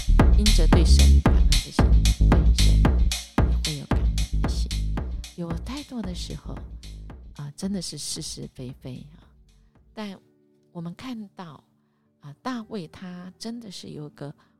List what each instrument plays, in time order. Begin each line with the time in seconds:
0.08 analog synth bass D#1
0.20 kick
0.46 analog synth bass D#1, open hi-hat
0.73 kick
0.87 analog synth bass C#2
0.99 open hi-hat
1.26 analog synth bass D#1, kick
1.52 open hi-hat
1.79 analog synth bass G#1, kick
2.05 open hi-hat
2.20 analog synth bass G#1
2.32 kick
2.58 analog synth bass G#1, open hi-hat
2.85 kick
3.00 analog synth bass D#1
3.12 open hi-hat
3.38 analog synth bass G#1, kick
3.65 open hi-hat
3.91 analog synth bass G#1, kick
4.18 open hi-hat
4.32 analog synth bass G#1
4.44 kick
4.71 analog synth bass G#1, open hi-hat
4.97 kick
5.12 analog synth bass D#1
5.24 open hi-hat
5.50 analog synth bass G#1, kick
5.77 open hi-hat
6.04 analog synth bass G#1, kick
6.30 open hi-hat
6.45 analog synth bass G#1
6.57 kick
6.83 analog synth bass G#1, open hi-hat
7.10 kick
7.24 analog synth bass D#1
7.36 open hi-hat
7.63 analog synth bass G#1, kick
7.89 open hi-hat
8.16 analog synth bass G#1, kick
8.43 open hi-hat
8.57 analog synth bass G#1
8.69 kick
8.96 analog synth bass G#1, open hi-hat
9.22 kick
9.37 analog synth bass F#1
9.49 open hi-hat
9.75 analog synth bass G#1, kick
10.02 open hi-hat